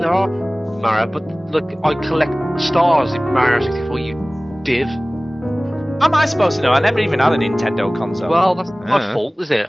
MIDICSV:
0, 0, Header, 1, 2, 480
1, 0, Start_track
1, 0, Tempo, 580833
1, 93, Time_signature, 3, 2, 24, 8
1, 2972, Tempo, 611621
1, 5372, Tempo, 576923
1, 7270, End_track
2, 0, Start_track
2, 0, Title_t, "Grand piano"
2, 0, Program_c, 0, 0
2, 0, Control_c, 0, 64, 127
2, 0, Note_on_c, 0, 44, 38
2, 0, Note_on_c, 0, 51, 34
2, 0, Note_on_c, 0, 54, 33
2, 0, Note_on_c, 0, 61, 47
2, 0, Note_on_c, 0, 63, 54
2, 0, Note_on_c, 0, 66, 59
2, 0, Note_on_c, 0, 68, 55
2, 85, Note_off_c, 0, 54, 0
2, 91, Note_off_c, 0, 44, 0
2, 91, Note_on_c, 0, 44, 47
2, 93, Note_off_c, 0, 66, 0
2, 93, Note_on_c, 0, 66, 59
2, 102, Control_c, 0, 64, 0
2, 104, Note_off_c, 0, 61, 0
2, 107, Note_on_c, 0, 59, 46
2, 108, Note_off_c, 0, 63, 0
2, 109, Note_off_c, 0, 51, 0
2, 110, Note_off_c, 0, 68, 0
2, 206, Note_off_c, 0, 66, 0
2, 209, Note_on_c, 0, 68, 57
2, 243, Control_c, 0, 64, 127
2, 329, Note_on_c, 0, 54, 36
2, 335, Note_off_c, 0, 68, 0
2, 336, Note_on_c, 0, 64, 56
2, 563, Note_on_c, 0, 56, 41
2, 775, Note_off_c, 0, 64, 0
2, 781, Note_off_c, 0, 59, 0
2, 787, Note_off_c, 0, 54, 0
2, 800, Note_on_c, 0, 54, 41
2, 1043, Note_on_c, 0, 52, 41
2, 1276, Note_off_c, 0, 54, 0
2, 1289, Note_on_c, 0, 54, 39
2, 1491, Note_off_c, 0, 44, 0
2, 1493, Note_off_c, 0, 56, 0
2, 1509, Note_off_c, 0, 52, 0
2, 1519, Note_off_c, 0, 54, 0
2, 1528, Note_on_c, 0, 37, 52
2, 1530, Note_on_c, 0, 65, 67
2, 1532, Note_on_c, 0, 56, 49
2, 1537, Control_c, 0, 64, 0
2, 1643, Note_on_c, 0, 63, 65
2, 1650, Note_off_c, 0, 65, 0
2, 1681, Control_c, 0, 64, 127
2, 1753, Note_on_c, 0, 65, 59
2, 1755, Note_off_c, 0, 63, 0
2, 1762, Note_on_c, 0, 49, 44
2, 1868, Note_on_c, 0, 66, 69
2, 1870, Note_off_c, 0, 65, 0
2, 1990, Note_on_c, 0, 65, 68
2, 2002, Note_off_c, 0, 66, 0
2, 2011, Note_on_c, 0, 53, 46
2, 2110, Note_on_c, 0, 63, 73
2, 2111, Note_off_c, 0, 65, 0
2, 2220, Note_off_c, 0, 56, 0
2, 2224, Note_on_c, 0, 65, 74
2, 2242, Note_off_c, 0, 49, 0
2, 2244, Note_off_c, 0, 63, 0
2, 2255, Note_on_c, 0, 49, 43
2, 2351, Note_on_c, 0, 61, 72
2, 2361, Note_off_c, 0, 65, 0
2, 2461, Note_on_c, 0, 63, 69
2, 2471, Note_off_c, 0, 61, 0
2, 2491, Note_on_c, 0, 44, 43
2, 2578, Note_on_c, 0, 65, 73
2, 2599, Note_off_c, 0, 63, 0
2, 2697, Note_on_c, 0, 66, 75
2, 2718, Note_off_c, 0, 65, 0
2, 2720, Note_off_c, 0, 49, 0
2, 2733, Note_on_c, 0, 49, 47
2, 2825, Note_off_c, 0, 66, 0
2, 2825, Note_on_c, 0, 68, 80
2, 2942, Note_off_c, 0, 37, 0
2, 2947, Note_off_c, 0, 53, 0
2, 2953, Note_on_c, 0, 67, 71
2, 2960, Note_off_c, 0, 44, 0
2, 2964, Note_off_c, 0, 68, 0
2, 2968, Note_off_c, 0, 49, 0
2, 2968, Note_on_c, 0, 58, 55
2, 2970, Note_on_c, 0, 39, 49
2, 2985, Control_c, 0, 64, 0
2, 3110, Control_c, 0, 64, 127
2, 3211, Note_on_c, 0, 51, 44
2, 3399, Note_off_c, 0, 67, 0
2, 3447, Note_on_c, 0, 55, 42
2, 3644, Note_off_c, 0, 58, 0
2, 3674, Note_off_c, 0, 51, 0
2, 3686, Note_on_c, 0, 51, 37
2, 3926, Note_on_c, 0, 46, 36
2, 3927, Note_on_c, 0, 79, 46
2, 4165, Note_off_c, 0, 51, 0
2, 4177, Note_on_c, 0, 51, 36
2, 4380, Note_off_c, 0, 39, 0
2, 4384, Note_off_c, 0, 79, 0
2, 4387, Note_off_c, 0, 55, 0
2, 4400, Note_off_c, 0, 46, 0
2, 4403, Note_on_c, 0, 59, 60
2, 4410, Note_off_c, 0, 51, 0
2, 4418, Note_on_c, 0, 44, 44
2, 4422, Note_on_c, 0, 51, 39
2, 4424, Control_c, 0, 64, 0
2, 4522, Note_on_c, 0, 61, 51
2, 4534, Note_off_c, 0, 59, 0
2, 4560, Control_c, 0, 64, 127
2, 4641, Note_on_c, 0, 63, 55
2, 4650, Note_off_c, 0, 51, 0
2, 4654, Note_off_c, 0, 61, 0
2, 4661, Note_on_c, 0, 51, 39
2, 4760, Note_off_c, 0, 63, 0
2, 4762, Note_on_c, 0, 61, 58
2, 4873, Note_on_c, 0, 63, 64
2, 4886, Note_off_c, 0, 44, 0
2, 4893, Note_off_c, 0, 61, 0
2, 4898, Note_on_c, 0, 44, 38
2, 5000, Note_on_c, 0, 64, 70
2, 5008, Note_off_c, 0, 63, 0
2, 5115, Note_on_c, 0, 66, 67
2, 5130, Note_off_c, 0, 51, 0
2, 5131, Note_off_c, 0, 64, 0
2, 5142, Note_on_c, 0, 51, 39
2, 5240, Note_on_c, 0, 68, 63
2, 5248, Note_off_c, 0, 66, 0
2, 5355, Note_on_c, 0, 71, 75
2, 5364, Note_off_c, 0, 44, 0
2, 5370, Note_off_c, 0, 68, 0
2, 5376, Note_on_c, 0, 44, 40
2, 5490, Note_on_c, 0, 70, 71
2, 5493, Note_off_c, 0, 71, 0
2, 5621, Note_off_c, 0, 51, 0
2, 5621, Note_off_c, 0, 70, 0
2, 5622, Note_on_c, 0, 68, 71
2, 5634, Note_on_c, 0, 51, 41
2, 5737, Note_on_c, 0, 66, 65
2, 5748, Note_off_c, 0, 68, 0
2, 5851, Note_off_c, 0, 44, 0
2, 5860, Note_on_c, 0, 67, 81
2, 5863, Note_off_c, 0, 51, 0
2, 5865, Note_off_c, 0, 66, 0
2, 5866, Note_on_c, 0, 46, 52
2, 5875, Control_c, 0, 64, 0
2, 5889, Note_on_c, 0, 62, 56
2, 5954, Note_off_c, 0, 67, 0
2, 5974, Note_on_c, 0, 70, 47
2, 5979, Note_on_c, 0, 68, 73
2, 5994, Note_off_c, 0, 70, 0
2, 6003, Control_c, 0, 64, 127
2, 6098, Note_on_c, 0, 65, 66
2, 6103, Note_off_c, 0, 68, 0
2, 6105, Note_on_c, 0, 56, 47
2, 6342, Note_on_c, 0, 53, 49
2, 6539, Note_off_c, 0, 65, 0
2, 6554, Note_off_c, 0, 62, 0
2, 6564, Note_off_c, 0, 56, 0
2, 6576, Note_on_c, 0, 56, 44
2, 6808, Note_off_c, 0, 53, 0
2, 6821, Note_on_c, 0, 53, 47
2, 7043, Note_off_c, 0, 56, 0
2, 7056, Note_on_c, 0, 56, 49
2, 7261, Note_off_c, 0, 46, 0
2, 7270, Note_off_c, 0, 53, 0
2, 7270, Note_off_c, 0, 56, 0
2, 7270, End_track
0, 0, End_of_file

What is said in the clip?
There are Mario, but look, I collect stars in Mario 64. You div. How am I supposed to know? I never even had a Nintendo console. Well, that's not my fault, is it?